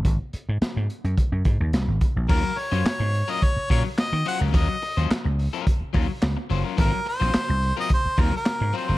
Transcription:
<<
  \new Staff \with { instrumentName = "Harmonica" } { \time 4/4 \key aes \mixolydian \tempo 4 = 107 r1 | bes'8 des''4~ des''16 ees''16 des''8 des''8 ees''8 ges''8 | ees''4 r2. | bes'8 c''4~ c''16 ees''16 c''8 bes'16 bes'8. c''8 | }
  \new Staff \with { instrumentName = "Clean electric guitar" } { \time 4/4 \key aes \mixolydian r1 | <ges des' f' bes'>8 r16 <ges des' f' c''>16 r8. <ges des' f' bes'>8 r16 <ges des' f' bes'>16 r8. <ges des' f' c''>16 <ges des' f' bes'>16 | <ges des' f' bes'>8 r16 <ges des' f' c''>16 r8. <ges des' f' bes'>8 r16 <ges des' f' bes'>16 r8. <ges des' f' c''>16 <ges des' f' bes'>16 | <ges c' f' bes'>8 r16 <ges c' f' c''>16 r8. <ges c' f' bes'>8 r16 <ges c' f' bes'>16 r8. <ges c' f' c''>16 <ges c' f' bes'>16 | }
  \new Staff \with { instrumentName = "Slap bass" } { \clef bass \time 4/4 \key aes \mixolydian aes,,16 r8 aes,16 r16 aes,16 r16 ges,16 r16 ges,16 aes,16 ees,16 c,16 aes,,16 r16 bes,,16 | ees,16 r8 ges,16 r16 aes,8 r8. bes,16 r8 ees16 r16 des,16 | ees,16 r8 ees,16 r16 des,8 r8. ees,16 r16 des,16 r16 ges,,16 r16 | aes,,16 r8 bes,,16 r16 c,8 r8. ees,16 r8 aes,16 r16 ges,,16 | }
  \new DrumStaff \with { instrumentName = "Drums" } \drummode { \time 4/4 <hh bd>8 hh8 <hh sn>8 hh16 hh16 <hh bd>8 <hh bd>8 <hh sn>8 <hh bd>8 | <cymc bd>8 hho16 hh16 <hc hh sn>8 hho16 hh16 <hh bd>8 <hho bd>8 <hc hh sn>8 hho8 | <hh bd>8 hho16 hh16 <hc hh sn>8 hho16 hh16 <hh bd>8 <hho bd>8 <hc hh sn>8 hho8 | <hh bd>8 hho16 hh16 <hc hh sn>8 hho16 hh16 <hh bd>8 <hho bd>8 <hc hh sn>8 hho8 | }
>>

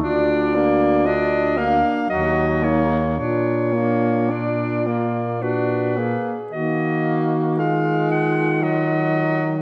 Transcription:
<<
  \new Staff \with { instrumentName = "Clarinet" } { \time 3/4 \key ees \minor \tempo 4 = 56 d''4 ees''8 f''8 ees''8 des''8 | des''4 d''4 ces''4 | ees''8. r16 f''8 ges''8 ees''4 | }
  \new Staff \with { instrumentName = "Alto saxophone" } { \time 3/4 \key ees \minor f'8 d'8 f'8 d'8 ges'8 ees'8 | f'8 d'8 f'4 ges'8 aes'8 | ges'4 f'2 | }
  \new Staff \with { instrumentName = "Tenor saxophone" } { \time 3/4 \key ees \minor d'8 bes8 d'8 bes8 ges8 bes8 | d'8 bes8 d'8 bes8 d'8 bes8 | bes4 aes4 ges4 | }
  \new Staff \with { instrumentName = "Baritone saxophone" } { \clef bass \time 3/4 \key ees \minor d,4.~ d,16 r16 ees,4 | bes,2~ bes,8 r8 | ees2. | }
>>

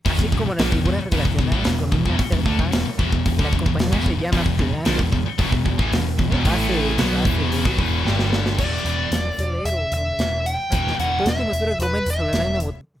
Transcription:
<<
  \new Staff \with { instrumentName = "Lead electric guitar" } { \time 4/4 \key e \minor \tempo 4 = 112 r1 | r1 | r1 | r1 |
d''2 e''8 e''4 g''8~ | g''8 fis''8 e''4 b'8 e''4 r8 | }
  \new Staff \with { instrumentName = "Distorted electric guitar" } { \clef bass \time 4/4 \key e \minor <e, b,>16 <e, b,>16 <e, b,>16 r16 <ais, f>16 <e, b,>16 <e, b,>16 r16 <e, b,>16 <e, b,>16 <e, b,>16 <a, e>16 <e, b,>8 <e, b,>16 <e, b,>16 | r16 <e, b,>16 <d a>16 <e, b,>16 <e, b,>16 r16 <e, b,>16 <e, b,>16 <e, b,>16 <d a>16 <e, b,>16 <e, b,>8 <e, b,>16 <e, b,>16 r16 | <e, b,>16 <e, b,>16 <e, b,>16 r16 <ais, f>16 <e, b,>16 <e, b,>16 r16 <e, b,>16 <e, b,>16 <e, b,>16 <a, e>16 <e, b,>8 <e, b,>16 <e, b,>16 | <a, e a>4 <b, fis b>8 <e, b, e>8. <b, fis>16 <e, b, e>8 <g, d g>4 |
<e, b, e>8 <e, b, e>8 r2. | <e, b, e>8 <e, b, e>8 r2. | }
  \new Staff \with { instrumentName = "Distorted electric guitar" } { \clef bass \time 4/4 \key e \minor r1 | r1 | <e, b,>16 <e, b,>16 <e, b,>16 r16 <ais, f>16 <e, b,>16 <e, b,>16 r16 <e, b,>16 <e, b,>16 <e, b,>16 <a, e>16 <e, b,>8 <e, b,>16 <e, b,>16 | <a, e a>4 <b, fis b>8 <e, b, e>8. <b, fis>16 <e, b, e>8 <g, d g>4 |
r1 | r1 | }
  \new Staff \with { instrumentName = "Overdriven electric guitar" } { \clef bass \time 4/4 \key e \minor <e, b,>16 <e, b,>16 <e, b,>16 r16 <ais, f>16 <e, b,>16 <e, b,>16 r16 <e, b,>16 <e, b,>16 <e, b,>16 <a, e>16 <e, b,>8 <e, b,>16 <e, b,>16 | r16 <e, b,>16 <d a>16 <e, b,>16 <e, b,>16 r16 <e, b,>16 <e, b,>16 <e, b,>16 <d a>16 <e, b,>16 <e, b,>8 <e, b,>16 <e, b,>16 r16 | <e, b,>16 <e, b,>16 <e, b,>16 r16 <ais, f>16 <e, b,>16 <e, b,>16 r16 <e, b,>16 <e, b,>16 <e, b,>16 <a, e>16 <e, b,>8 <e, b,>16 <e, b,>16 | <a, e a>4 <b, fis b>8 <e, b, e>8. <b, fis>16 <e, b, e>8 <g, d g>4 |
<e, b, e>8 <e, b, e>8 r2. | <e, b, e>8 <e, b, e>8 r2. | }
  \new Staff \with { instrumentName = "Picked electric bass" } { \clef bass \time 4/4 \key e \minor e,,16 e,,16 e,,16 r16 ais,,16 e,,16 e,,16 r16 e,,16 e,,16 e,,16 a,,16 e,,8 e,,16 e,,16 | r16 e,,16 d,16 e,,16 e,,16 r16 e,,16 e,,16 e,,16 d,16 e,,16 e,,8 e,,16 e,,16 r16 | e,,16 e,,16 e,,16 r16 ais,,16 e,,16 e,,16 r16 e,,16 e,,16 e,,16 a,,16 e,,8 e,,16 e,,16 | a,,4 b,,8 e,,8. b,,16 e,,8 g,,4 |
e,,8 e,,8 e,,8 e,,8 e,,8 e,,8 e,,4 | e,,8 e,,8 e,,8 e,,8 e,,8 e,,8 e,,4 | }
  \new DrumStaff \with { instrumentName = "Drums" } \drummode { \time 4/4 <hho bd>16 bd16 bd8 <hho sn>16 bd16 bd8 <hho bd>16 bd16 bd16 bd16 <hho sn>8 bd16 bd16 | <hho bd>16 bd16 bd16 bd16 <hho sn>8 bd16 bd16 <hho bd>16 bd16 bd16 bd16 <hho sn>16 bd16 bd8 | <hho bd>16 bd16 bd8 <hho sn>16 bd16 bd8 <hho bd>16 bd16 bd16 bd16 <hho sn>8 bd16 bd16 | <hho bd>4 <hho sn>8 bd8 hho16 bd16 bd8 sn16 sn16 sn16 sn16 |
<cymc bd>8 hh8 <hh sn>8 hh8 hh8 hh8 <hh sn>8 hh8 | <hh bd>16 sn16 hh8 <hh sn>8 hh8 hh8 hh8 <hh sn>8 hh8 | }
>>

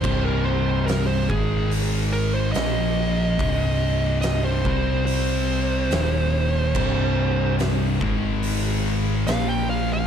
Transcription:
<<
  \new Staff \with { instrumentName = "Lead electric guitar" } { \time 4/4 \key c \minor \tempo 4 = 72 c''16 bes'16 c''16 c''16 bes'16 c''16 aes'8 r8 bes'16 c''16 ees''4~ | ees''4 ees''16 c''8. c''2~ | c''4 r2 f''16 g''16 f''16 f''16 | }
  \new Staff \with { instrumentName = "Distorted electric guitar" } { \clef bass \time 4/4 \key c \minor <c, g, c>4. <aes, ees aes>4. <bes, f bes>4 | <c, g, c>4. <c g c'>4. <ees, bes, ees>4 | <c, g, c>4. <aes, ees aes>4. <bes, f bes>4 | }
  \new Staff \with { instrumentName = "Distorted electric guitar" } { \clef bass \time 4/4 \key c \minor <c, g, c>4. <aes, ees aes>4. <bes, f bes>4 | <c, g, c>4. <c g c'>4. <ees, bes, ees>4 | <c, g, c>4. <aes, ees aes>4. <bes, f bes>4 | }
  \new Staff \with { instrumentName = "Distorted electric guitar" } { \clef bass \time 4/4 \key c \minor <c, g, c>4. <aes, ees aes>4. <bes, f bes>4 | <c, g, c>4. <c g c'>4. <ees, bes, ees>4 | <c, g, c>4. <aes, ees aes>4. <bes, f bes>4 | }
  \new Staff \with { instrumentName = "Picked electric bass" } { \clef bass \time 4/4 \key c \minor c,,4. aes,,4. bes,,4 | c,,4. c,4. ees,,4 | c,,4. aes,,4. bes,,4 | }
  \new DrumStaff \with { instrumentName = "Drums" } \drummode { \time 4/4 <cymc bd>4 <hho sn>8 bd8 hho4 <hho sn>4 | <hho bd>4 <hho sn>8 bd8 hho4 <hho sn>4 | <cymc bd>4 <hho sn>8 bd8 hho4 <hho sn>4 | }
>>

